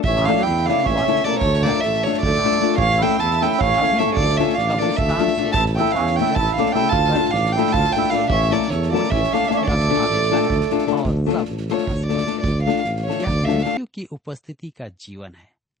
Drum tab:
SD |-ooooooo-oooo-|-ooooooo-o-oo-|-ooooooo-oo-o-|-ooooooo-oooo-|
BD |o-------o-----|o-------o-----|o-------o-----|o-------o-----|

SD |-ooooooo-oooo-|-ooooooo-oooo-|-ooooooo-oooo-|-ooooooo-ooooo|
BD |o-------o-----|o-------o-----|o-------o-----|o-------o-----|

SD |--oooooo--ooo-|--oooooo--ooo-|
BD |o-------o-----|o-------o-----|